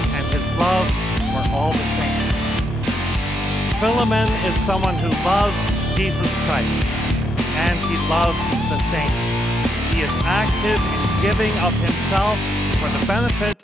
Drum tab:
CC |x---x---x---x---|x---x---x---x---|x---x---x---x---|x---x---x---x---|
SD |----o-------o---|----o-------o---|----o-------o---|----o-------o---|
T2 |----------------|----------------|----------------|----------------|
FT |----------------|----------------|----------------|----------------|
BD |o-o---o-o-o-----|o-o---o---o---o-|o-o---o-o-o-----|o-o---o---o---o-|

CC |x---x---x-------|x---x---x---x---|
SD |----o-----------|----o-------o---|
T2 |--------------o-|----------------|
FT |---------------o|----------------|
BD |o-----o-o-o-o---|o-----o---o---o-|